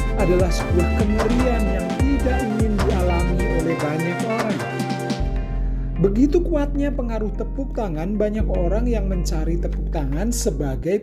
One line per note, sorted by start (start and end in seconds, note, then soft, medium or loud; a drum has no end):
0.00 0.18 E1 medium
0.00 0.09 A3 medium
0.00 0.27 C4 medium
0.00 0.27 E4 medium
0.00 0.27 G4 medium
0.00 0.09 A4 medium
0.00 0.27 A4 medium
0.00 0.10 C5 medium
0.00 0.10 E5 medium
0.00 0.11 G5 loud
0.00 0.27 G5 medium
0.09 0.17 A3 medium
0.09 0.17 A4 medium
0.09 0.17 C5 medium
0.09 0.17 E5 medium
0.09 0.18 G5 medium
0.19 0.68 E1 medium
0.19 0.36 A3 medium
0.19 0.37 A4 medium
0.19 0.39 C5 loud
0.19 0.37 C5 medium
0.19 0.37 E5 medium
0.19 0.38 G5 medium
0.19 closed hi-hat medium
0.30 0.37 C4 medium
0.30 0.37 E4 medium
0.30 0.37 G4 medium
0.30 0.37 A4 medium
0.30 0.37 G5 loud
0.37 1.16 A3 medium
0.37 0.57 E4 medium
0.37 0.57 G4 medium
0.37 1.17 A4 medium
0.37 0.57 A4 medium
0.37 1.17 C5 medium
0.37 0.57 E5 medium
0.37 1.18 E5 medium
0.37 1.18 G5 medium
0.37 kick loud
0.37 closed hi-hat medium
0.50 0.69 D5 medium
0.60 0.87 C4 loud
0.60 0.87 E4 medium
0.60 0.87 G4 medium
0.60 0.87 A4 medium
0.60 0.87 G5 loud
0.60 clap medium
0.60 closed hi-hat medium
0.70 1.21 D2 medium
0.79 0.99 E5 loud
0.79 closed hi-hat medium
0.90 1.07 C4 loud
0.90 1.07 E4 medium
0.90 1.07 G4 medium
0.90 1.07 A4 medium
0.90 1.07 E5 loud
0.99 kick loud
0.99 snare medium
0.99 closed hi-hat medium
1.10 1.27 C4 medium
1.10 1.27 E4 medium
1.10 1.27 G4 medium
1.10 1.27 A4 medium
1.10 1.29 E5 loud
1.10 1.27 E5 medium
1.18 1.38 E1 loud
1.18 1.67 A3 medium
1.18 1.67 A4 medium
1.18 1.68 C5 medium
1.18 1.68 E5 medium
1.18 1.69 G5 loud
1.18 clap loud
1.18 closed hi-hat medium
1.30 1.48 C4 medium
1.30 1.48 E4 medium
1.30 1.48 G4 medium
1.30 1.48 A4 medium
1.30 1.48 E5 loud
1.30 snare medium
1.39 1.78 A1 medium
1.39 1.92 E5 medium
1.39 clap medium
1.39 closed hi-hat medium
1.50 1.87 C4 medium
1.50 1.87 E4 medium
1.50 1.87 G4 medium
1.50 1.87 A4 medium
1.50 1.87 G5 medium
1.59 closed hi-hat medium
1.69 1.77 A3 medium
1.69 1.77 A4 medium
1.69 1.77 C5 medium
1.69 1.77 E5 medium
1.69 1.78 G5 medium
1.79 1.97 A3 medium
1.79 1.97 A4 medium
1.79 1.97 C5 medium
1.79 1.97 E5 medium
1.79 1.98 G5 medium
1.79 closed hi-hat medium
1.90 1.97 C4 loud
1.90 1.97 E4 medium
1.90 1.97 G4 medium
1.90 1.97 A4 medium
1.90 1.97 G5 loud
1.90 snare medium
1.98 2.38 C2 loud
1.98 2.76 C3 medium
1.98 2.77 C4 medium
1.98 2.17 C4 medium
1.98 2.17 F4 medium
1.98 2.77 F4 medium
1.98 2.17 G4 medium
1.98 2.19 A#4 loud
1.98 2.17 A#4 medium
1.98 2.17 F5 medium
1.98 kick loud
1.98 closed hi-hat medium
2.19 2.47 C4 loud
2.19 2.47 F4 medium
2.19 2.47 G4 medium
2.19 2.47 A#4 medium
2.19 2.47 G5 loud
2.19 closed hi-hat medium
2.30 2.43 G4 medium
2.39 closed hi-hat medium
2.50 2.67 C4 loud
2.50 2.67 F4 medium
2.50 2.67 G4 medium
2.50 2.67 A#4 medium
2.50 2.67 F5 loud
2.59 kick loud
2.59 closed hi-hat medium
2.70 2.87 C4 medium
2.70 2.87 F4 medium
2.70 2.87 G4 medium
2.70 2.87 A#4 medium
2.70 2.87 F5 medium
2.77 3.18 C2 loud
2.77 3.27 C3 medium
2.77 3.27 C4 medium
2.77 3.28 F4 medium
2.77 3.28 A#4 medium
2.77 3.29 D5 loud
2.77 clap loud
2.77 closed hi-hat medium
2.90 3.08 C4 loud
2.90 3.08 F4 medium
2.90 3.08 G4 medium
2.90 3.08 A#4 medium
2.90 3.08 F5 loud
2.90 snare medium
2.99 closed hi-hat medium
3.10 3.47 C4 medium
3.10 3.47 F4 medium
3.10 3.47 G4 medium
3.10 3.47 A#4 medium
3.10 3.29 A#4 loud
3.10 3.47 G5 medium
3.19 3.38 G1 medium
3.19 closed hi-hat medium
3.29 3.37 C3 medium
3.29 3.37 C4 medium
3.29 3.37 F4 medium
3.29 3.37 A#4 medium
3.29 3.38 D5 medium
3.38 3.60 G1 medium
3.38 3.56 C3 medium
3.38 3.57 C4 medium
3.38 3.57 F4 medium
3.38 3.59 A#4 loud
3.38 3.57 A#4 medium
3.38 3.58 D5 medium
3.38 closed hi-hat medium
3.50 3.57 C4 medium
3.50 3.57 F4 medium
3.50 3.57 G4 medium
3.50 3.57 A#4 medium
3.50 3.57 G5 loud
3.57 4.36 C3 medium
3.57 4.37 C4 medium
3.57 3.77 C4 medium
3.57 4.37 F4 medium
3.57 3.77 F4 medium
3.57 3.77 G4 medium
3.57 3.77 A#4 medium
3.57 4.38 A#4 medium
3.57 3.77 F5 medium
3.57 closed hi-hat medium
3.61 4.38 D5 medium
3.70 3.89 C5 loud
3.80 4.07 C4 loud
3.80 4.07 F4 medium
3.80 4.07 G4 medium
3.80 4.07 A#4 medium
3.80 4.07 G5 loud
3.80 clap medium
3.80 closed hi-hat medium
4.00 4.19 A#4 loud
4.00 closed hi-hat medium
4.10 4.27 C4 loud
4.10 4.27 F4 medium
4.10 4.27 G4 medium
4.10 4.27 A#4 loud
4.10 4.27 F5 loud
4.20 snare medium
4.20 closed hi-hat medium
4.30 4.47 C4 medium
4.30 4.47 F4 medium
4.30 4.47 G4 medium
4.30 4.49 A4 loud
4.30 4.47 A#4 medium
4.30 4.47 F5 medium
4.38 4.87 C3 medium
4.38 4.87 C4 medium
4.38 4.88 F4 medium
4.38 4.88 A#4 medium
4.38 clap loud
4.38 closed hi-hat medium
4.42 4.89 D5 loud
4.50 4.68 C4 medium
4.50 4.68 F4 medium
4.50 4.68 G4 medium
4.50 4.68 A#4 medium
4.50 4.68 F5 loud
4.50 snare medium
4.59 5.12 G4 medium
4.59 clap medium
4.59 closed hi-hat medium
4.70 4.97 C4 loud
4.70 4.97 F4 medium
4.70 4.97 G4 medium
4.70 4.97 A#4 medium
4.70 4.97 G5 loud
4.80 snare medium
4.80 closed hi-hat medium
4.89 4.97 C3 medium
4.89 4.97 C4 medium
4.89 4.97 F4 medium
4.89 4.97 A#4 medium
4.89 4.98 D5 medium
4.89 snare medium
4.99 5.17 C3 medium
4.99 5.17 C4 medium
4.99 5.17 F4 medium
4.99 5.17 G4 medium
4.99 5.17 A#4 medium
4.99 5.18 D5 medium
4.99 5.17 G5 medium
4.99 closed hi-hat medium
5.10 snare medium
5.18 8.38 F1 medium
5.18 8.36 F3 medium
5.18 8.37 C4 medium
5.18 8.37 G4 medium
5.18 8.38 A4 medium
5.18 8.38 E5 medium
5.18 impact medium
8.38 10.83 G1 medium
8.38 10.83 G3 medium
8.38 10.83 D4 medium
8.38 10.83 F4 medium
8.38 10.83 A4 medium
8.38 10.83 A#4 medium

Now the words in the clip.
adalah sebuah kengerian yang tidak ingin dialami oleh banyak orang. Begitu kuatnya pengaruh tepuk tangan, banyak orang yang mencari tepuk tangan sebagai